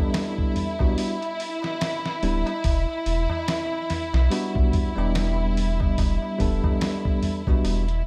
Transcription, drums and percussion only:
0.13 snare, open hi-hat, tabla na
0.38 kick, tabla na
0.56 open hi-hat, tabla ge
0.79 kick, tabla na
0.98 open hi-hat, tabla na
1.21 closed hi-hat, tabla na
1.40 open hi-hat
1.62 snare, tabla na
1.81 snare, open hi-hat, tabla na
2.05 snare, tabla na
2.23 open hi-hat
2.46 closed hi-hat, tabla na
2.64 kick, open hi-hat, tabla na
2.88 tabla na
3.06 open hi-hat
3.30 tabla na, tabla ge
3.48 snare, open hi-hat, tabla na
3.73 tabla na
3.90 snare, open hi-hat, tabla ge
4.13 snare, tabla na
4.31 open hi-hat, tabla na
4.55 kick, tabla na
4.73 kick, open hi-hat, tabla ge
4.98 tabla na
5.15 snare, open hi-hat, tabla na
5.39 tabla na
5.57 open hi-hat
5.80 kick, tabla na
5.98 kick, open hi-hat, tabla na
6.22 tabla na
6.40 kick, open hi-hat
6.64 kick, tabla na, tabla ge
6.81 snare, open hi-hat, tabla na
7.05 kick, tabla na
7.22 open hi-hat, tabla ge
7.47 kick, tabla na
7.64 open hi-hat, tabla na
7.88 closed hi-hat, tabla na

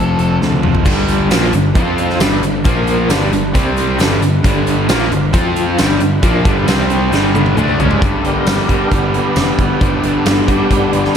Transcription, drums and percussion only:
0.19 closed hi-hat
0.42 snare
0.52 high tom
0.63 mid tom
0.75 floor tom
0.85 kick, crash, shaker
1.08 closed hi-hat, shaker
1.31 snare, closed hi-hat, tambourine, shaker
1.53 closed hi-hat, shaker
1.75 kick, closed hi-hat, shaker
1.98 closed hi-hat, shaker
2.10 snare
2.20 snare, closed hi-hat, tambourine, shaker
2.43 closed hi-hat, shaker
2.65 kick, closed hi-hat, shaker
2.87 closed hi-hat, shaker
3.10 snare, closed hi-hat, tambourine, shaker
3.32 closed hi-hat, shaker
3.55 kick, closed hi-hat, shaker
3.77 closed hi-hat, shaker
3.99 snare, closed hi-hat, tambourine, shaker
4.22 closed hi-hat, shaker
4.44 kick, closed hi-hat, shaker
4.67 closed hi-hat, shaker
4.89 snare, closed hi-hat, tambourine, shaker
5.12 closed hi-hat, shaker
5.34 kick, closed hi-hat, shaker
5.56 closed hi-hat, shaker
5.78 snare, closed hi-hat, tambourine, shaker
6.00 closed hi-hat, shaker
6.22 kick, closed hi-hat, shaker
6.45 kick, closed hi-hat, shaker
6.68 snare, closed hi-hat, tambourine, shaker
6.90 closed hi-hat, shaker
7.13 snare, shaker
7.35 high tom, shaker
7.46 high tom
7.57 mid tom, shaker
7.80 floor tom, shaker
7.91 floor tom
8.02 kick, closed hi-hat
8.24 closed hi-hat
8.47 snare, closed hi-hat, tambourine
8.69 kick, closed hi-hat
8.91 kick, closed hi-hat
9.14 closed hi-hat
9.36 snare, closed hi-hat, tambourine
9.58 kick, closed hi-hat
9.81 kick, closed hi-hat
10.03 closed hi-hat
10.26 snare, closed hi-hat, tambourine
10.48 kick, closed hi-hat
10.70 kick, closed hi-hat
10.93 closed hi-hat
11.05 snare

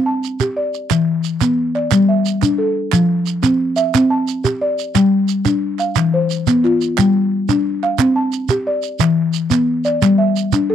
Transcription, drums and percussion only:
0.24 shekere
0.40 clap, shekere
0.74 shekere
0.91 clap, shekere
1.24 shekere
1.41 clap, shekere
1.76 clap
1.91 clap, shekere
2.26 shekere
2.42 clap, shekere
2.92 clap, shekere
3.26 shekere
3.43 clap, shekere
3.77 clap, shekere
3.94 clap, shekere
4.28 shekere
4.45 clap, shekere
4.79 shekere
4.95 clap, shekere
5.28 shekere
5.45 clap, shekere
5.79 clap, shekere
5.96 clap, shekere
6.30 shekere
6.47 clap, shekere
6.65 clap
6.81 shekere
6.98 clap, shekere
7.49 clap, shekere
7.84 clap
7.98 clap, shekere
8.33 shekere
8.49 clap, shekere
8.83 shekere
9.00 clap, shekere
9.33 shekere
9.51 clap, shekere
9.85 clap, shekere
10.02 clap, shekere
10.36 shekere
10.52 clap, shekere

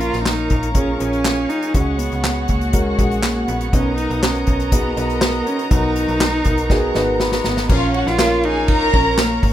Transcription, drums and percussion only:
0.01 closed hi-hat
0.13 snare, closed hi-hat
0.26 snare, clap
0.50 kick, closed hi-hat
0.63 closed hi-hat
0.75 kick, closed hi-hat
1.00 closed hi-hat
1.13 closed hi-hat
1.25 snare, clap
1.50 closed hi-hat
1.62 closed hi-hat
1.74 kick, closed hi-hat
1.99 closed hi-hat
2.12 closed hi-hat
2.24 snare, clap
2.48 kick, closed hi-hat
2.61 closed hi-hat
2.73 kick, closed hi-hat
2.99 kick, closed hi-hat
3.11 closed hi-hat
3.23 snare, clap
3.48 closed hi-hat
3.61 closed hi-hat
3.73 kick, closed hi-hat
3.98 closed hi-hat
4.11 closed hi-hat
4.23 snare, clap
4.35 closed hi-hat
4.47 kick, closed hi-hat
4.60 closed hi-hat
4.72 kick, closed hi-hat
4.97 closed hi-hat
5.10 closed hi-hat
5.21 snare, clap
5.34 closed hi-hat
5.47 closed hi-hat
5.59 closed hi-hat
5.71 kick, closed hi-hat
5.96 closed hi-hat
6.08 closed hi-hat
6.20 snare, clap
6.44 kick, closed hi-hat
6.58 closed hi-hat
6.70 kick, snare
6.95 snare
7.20 snare
7.32 snare
7.44 snare
7.57 snare
7.69 kick, crash
7.94 ride
8.07 snare
8.19 snare, clap, ride
8.43 ride
8.68 kick, ride
8.94 kick, ride
9.18 snare, clap, ride
9.43 kick, open hi-hat, ride

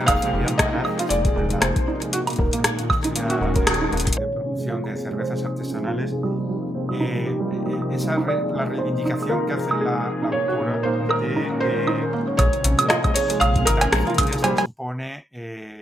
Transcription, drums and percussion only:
0.08 kick, closed hi-hat, high woodblock
0.22 closed hi-hat
0.48 closed hi-hat
0.59 kick, cross-stick, closed hi-hat
0.85 high woodblock
0.99 closed hi-hat
1.10 closed hi-hat
1.25 kick, closed hi-hat
1.50 closed hi-hat
1.62 cross-stick, closed hi-hat
1.76 kick, closed hi-hat
2.02 closed hi-hat
2.13 closed hi-hat
2.27 closed hi-hat, high woodblock
2.30 closed hi-hat
2.33 closed hi-hat
2.36 kick, closed hi-hat
2.53 closed hi-hat
2.64 cross-stick, closed hi-hat
2.79 closed hi-hat
2.90 kick, high woodblock
3.04 closed hi-hat
3.16 closed hi-hat
3.30 closed hi-hat
3.56 kick, closed hi-hat
3.67 cross-stick, closed hi-hat, high woodblock
3.74 closed hi-hat
3.93 closed hi-hat
3.97 closed hi-hat
4.00 closed hi-hat
4.07 kick, closed hi-hat
4.13 closed hi-hat
4.84 high woodblock
5.46 high woodblock
6.23 high woodblock
6.89 high woodblock
7.66 high woodblock
7.73 high woodblock
7.82 high woodblock
8.28 high woodblock
9.05 high woodblock
9.14 high woodblock
9.23 high woodblock
9.71 high woodblock
11.11 high woodblock
11.87 high woodblock
12.39 kick, closed hi-hat, high woodblock
12.53 closed hi-hat
12.64 closed hi-hat
12.79 closed hi-hat, high woodblock
12.90 cross-stick, closed hi-hat
13.04 kick, closed hi-hat, high woodblock
13.16 closed hi-hat
13.30 closed hi-hat
13.41 closed hi-hat, high woodblock
13.56 kick, closed hi-hat
13.67 closed hi-hat, high woodblock
13.81 closed hi-hat, cowbell
13.93 cross-stick, closed hi-hat
14.07 closed hi-hat
14.10 closed hi-hat
14.14 kick, closed hi-hat
14.18 closed hi-hat, high woodblock
14.27 closed hi-hat
14.33 closed hi-hat
14.44 closed hi-hat, cowbell
14.58 closed hi-hat, cowbell

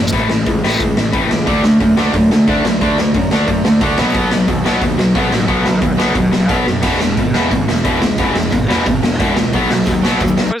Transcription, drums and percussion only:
0.13 kick, open hi-hat
0.30 snare
0.46 kick, open hi-hat
0.65 snare
0.80 kick, open hi-hat
0.97 snare
1.13 kick, open hi-hat
1.31 snare
1.47 kick, open hi-hat
1.64 snare
1.80 kick, open hi-hat
1.97 snare
2.13 kick, open hi-hat
2.31 snare
2.47 kick, open hi-hat
2.65 snare
2.81 kick, open hi-hat
2.98 snare
3.14 kick, open hi-hat
3.31 snare
3.47 kick, open hi-hat
3.65 snare
3.81 kick, open hi-hat
3.98 snare
4.14 kick, open hi-hat
4.31 snare
4.48 kick, open hi-hat
4.66 snare
4.82 kick, open hi-hat
4.99 snare
5.15 kick, open hi-hat
5.32 snare
5.48 kick, open hi-hat
5.66 snare
5.82 kick, open hi-hat
6.00 snare
6.15 kick, open hi-hat
6.33 snare
6.49 kick, open hi-hat
6.67 snare
6.83 kick, open hi-hat, crash
7.00 snare
7.17 kick, open hi-hat
7.34 snare
7.51 kick, open hi-hat
7.69 snare
7.84 kick, open hi-hat
8.02 snare
8.18 kick, open hi-hat
8.36 snare
8.52 kick, open hi-hat
8.71 snare
8.86 kick, open hi-hat
9.03 snare
9.20 kick, open hi-hat
9.37 snare
9.53 kick, open hi-hat
9.70 snare
9.86 kick, open hi-hat
10.05 snare
10.20 kick, open hi-hat
10.38 snare

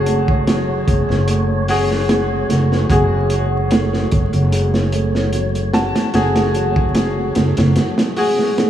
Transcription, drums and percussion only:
0.06 closed hi-hat
0.28 kick
0.47 snare, closed hi-hat
0.88 kick, closed hi-hat
1.10 snare
1.28 closed hi-hat
1.68 open hi-hat
1.91 snare
2.09 snare, closed hi-hat
2.50 snare, closed hi-hat
2.72 snare
2.90 kick, closed hi-hat
3.30 closed hi-hat
3.71 snare, closed hi-hat
3.93 snare
4.12 kick, closed hi-hat
4.33 closed hi-hat
4.53 closed hi-hat
4.74 snare
4.92 closed hi-hat
5.15 snare
5.33 closed hi-hat
5.55 closed hi-hat
5.74 snare, closed hi-hat
5.96 snare, closed hi-hat
6.14 snare, closed hi-hat
6.36 snare, closed hi-hat
6.55 closed hi-hat
6.76 kick
6.95 snare, closed hi-hat
7.35 snare, closed hi-hat
7.57 snare, closed hi-hat
7.76 snare, closed hi-hat
7.98 snare, closed hi-hat
8.17 open hi-hat
8.39 snare
8.58 snare, closed hi-hat

